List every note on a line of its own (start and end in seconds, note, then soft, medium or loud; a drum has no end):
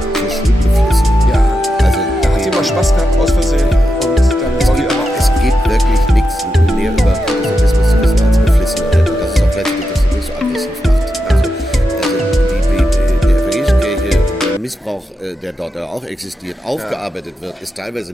0.00 1.34 A3 medium
0.00 10.25 G4 medium
0.00 2.69 A4 medium
0.00 0.14 B4 loud
0.00 10.25 D5 medium
0.00 shaker soft
0.15 0.29 D4 medium
0.15 clap medium
0.15 shaker soft
0.31 0.44 E5 medium
0.45 0.83 A1 medium
0.45 kick medium
0.45 closed hi-hat medium
0.45 shaker medium
0.60 djembe bass medium
0.60 shaker soft
0.75 0.87 G#5 loud
0.75 shaker soft
0.87 1.28 A1 medium
0.87 1.33 E4 loud
0.87 1.35 A5 loud
0.87 kick medium
1.05 closed hi-hat medium
1.05 shaker medium
1.21 djembe tone medium
1.21 shaker soft
1.34 1.45 E1 medium
1.34 6.94 E4 medium
1.34 1.49 E4 loud
1.34 2.25 G5 loud
1.34 kick loud
1.34 shaker soft
1.49 djembe slap soft
1.64 closed hi-hat medium
1.64 shaker medium
1.79 1.89 B1 loud
1.79 1.93 G4 medium
1.79 mid tom medium
1.79 djembe tone medium
1.79 shaker soft
1.88 8.00 B4 medium
1.93 2.08 E4 medium
1.93 shaker soft
2.09 djembe tone medium
2.23 2.34 E1 loud
2.23 2.51 B4 loud
2.23 2.54 E5 medium
2.23 closed hi-hat medium
2.23 mid tom medium
2.23 djembe bass medium
2.23 shaker medium
2.39 shaker soft
2.53 2.67 D4 loud
2.53 3.12 D5 loud
2.53 clap medium
2.53 shaker soft
2.69 2.82 E5 medium
2.69 mid tom medium
2.82 3.21 E1 medium
2.82 kick loud
2.82 closed hi-hat medium
2.82 shaker medium
2.99 shaker soft
3.13 3.74 D5 medium
3.13 shaker soft
3.28 3.65 E1 medium
3.28 3.70 E4 loud
3.28 kick medium
3.28 djembe slap medium
3.28 djembe tone soft
3.28 djembe bass medium
3.42 closed hi-hat medium
3.42 shaker medium
3.58 shaker soft
3.71 3.83 E1 medium
3.71 3.87 E4 loud
3.71 4.63 E5 loud
3.71 kick loud
3.71 shaker soft
3.88 djembe slap soft
4.02 closed hi-hat medium
4.02 djembe tone soft
4.02 shaker medium
4.17 4.27 B1 loud
4.17 4.30 G4 medium
4.17 djembe tone medium
4.17 shaker soft
4.31 4.46 E4 loud
4.31 shaker soft
4.46 djembe tone medium
4.60 4.72 E1 medium
4.60 4.89 B4 loud
4.60 4.91 F#5 loud
4.60 closed hi-hat medium
4.60 mid tom medium
4.60 djembe bass medium
4.60 shaker medium
4.77 shaker soft
4.90 5.04 D4 loud
4.90 5.00 G5 medium
4.90 clap medium
4.90 shaker soft
4.98 5.08 A5 medium
5.06 5.19 E5 medium
5.06 5.52 G5 loud
5.20 5.59 E1 medium
5.20 kick loud
5.20 closed hi-hat medium
5.20 shaker medium
5.36 djembe bass medium
5.36 shaker soft
5.50 6.11 A5 loud
5.50 shaker soft
5.65 6.03 E1 medium
5.65 6.08 E4 loud
5.65 kick medium
5.80 closed hi-hat medium
5.80 shaker medium
5.95 djembe tone medium
5.95 shaker soft
6.09 6.21 A1 medium
6.09 10.25 A3 medium
6.09 6.24 E4 loud
6.09 6.72 G5 loud
6.09 kick loud
6.09 shaker soft
6.25 djembe slap medium
6.37 10.25 A4 medium
6.37 closed hi-hat medium
6.37 shaker medium
6.54 6.65 E2 loud
6.54 6.68 G4 medium
6.54 mid tom medium
6.54 djembe tone medium
6.54 shaker soft
6.68 6.84 E4 loud
6.68 shaker soft
6.84 djembe tone medium
6.98 7.10 A1 loud
6.98 7.26 B4 loud
6.98 7.04 F#5 loud
6.98 closed hi-hat medium
6.98 mid tom medium
6.98 djembe bass medium
6.98 shaker medium
7.04 7.30 E5 loud
7.15 shaker soft
7.28 7.42 D4 loud
7.28 8.19 B4 loud
7.28 clap medium
7.28 shaker soft
7.44 7.57 E5 medium
7.44 mid tom medium
7.58 7.96 A1 medium
7.58 kick medium
7.58 closed hi-hat medium
7.58 shaker medium
7.74 shaker soft
7.88 shaker soft
8.02 8.41 A1 medium
8.02 8.46 E4 loud
8.02 kick medium
8.02 djembe slap medium
8.02 djembe tone soft
8.02 djembe bass medium
8.17 8.49 C#5 medium
8.17 closed hi-hat medium
8.17 shaker medium
8.33 shaker soft
8.47 8.58 A1 medium
8.47 8.62 E4 loud
8.47 8.53 E5 loud
8.47 kick loud
8.47 shaker soft
8.52 10.25 D5 loud
8.63 djembe slap medium
8.77 closed hi-hat medium
8.77 djembe tone soft
8.77 shaker medium
8.92 9.02 E2 loud
8.92 9.06 G4 medium
8.92 mid tom medium
8.92 djembe tone medium
8.92 shaker soft
9.06 9.21 E4 medium
9.06 shaker soft
9.22 djembe tone medium
9.36 9.47 A1 loud
9.36 9.64 B4 loud
9.36 closed hi-hat medium
9.36 mid tom medium
9.36 djembe bass medium
9.36 shaker medium
9.52 shaker soft
9.66 9.80 D4 loud
9.66 clap medium
9.66 shaker soft
9.82 9.95 E5 medium
9.95 10.07 E1 loud
9.95 kick loud
9.95 closed hi-hat medium
9.95 shaker medium
10.11 djembe bass medium
10.11 shaker soft
10.41 10.49 B3 medium
10.55 10.70 A4 medium
10.84 10.96 E1 medium
10.84 10.99 E4 loud
10.84 14.57 E4 medium
10.84 10.97 D#5 loud
10.84 kick loud
10.84 shaker soft
10.97 11.63 E5 loud
11.01 djembe slap medium
11.01 shaker soft
11.07 14.57 B4 medium
11.14 closed hi-hat medium
11.14 djembe tone soft
11.14 shaker medium
11.30 11.40 B1 loud
11.30 11.43 G4 medium
11.30 mid tom medium
11.30 djembe tone medium
11.30 shaker soft
11.44 11.59 E4 medium
11.44 shaker soft
11.60 djembe tone medium
11.60 shaker soft
11.67 11.75 D5 medium
11.73 11.85 E1 medium
11.73 12.02 B4 medium
11.73 12.05 C#5 medium
11.73 closed hi-hat medium
11.73 mid tom medium
11.73 djembe bass medium
11.73 shaker medium
11.90 shaker soft
12.03 12.18 D4 loud
12.03 12.64 B4 loud
12.03 clap medium
12.03 shaker soft
12.19 12.32 E5 medium
12.19 mid tom medium
12.19 shaker soft
12.33 12.72 E1 medium
12.33 kick loud
12.33 closed hi-hat medium
12.33 shaker medium
12.49 djembe tone soft
12.49 shaker soft
12.63 13.22 D5 loud
12.63 shaker soft
12.78 13.16 E1 medium
12.78 13.21 E4 loud
12.78 kick medium
12.78 djembe slap medium
12.78 djembe tone soft
12.78 djembe bass medium
12.78 shaker soft
12.92 closed hi-hat medium
12.92 shaker medium
13.08 shaker soft
13.22 13.34 E1 medium
13.22 13.37 E4 loud
13.22 14.07 D5 loud
13.22 kick loud
13.22 shaker soft
13.38 djembe slap soft
13.38 shaker soft
13.52 closed hi-hat medium
13.52 shaker medium
13.67 13.78 B1 loud
13.67 13.81 G4 loud
13.67 djembe tone medium
13.67 shaker soft
13.82 13.97 E4 medium
13.82 shaker soft
13.97 djembe tone medium
13.97 shaker soft
14.11 14.23 E1 loud
14.11 14.43 A4 loud
14.11 14.40 B4 medium
14.11 closed hi-hat medium
14.11 mid tom medium
14.11 djembe bass medium
14.11 shaker medium
14.27 shaker soft
14.41 14.55 D4 medium
14.41 14.57 B4 loud
14.41 clap medium
14.41 shaker soft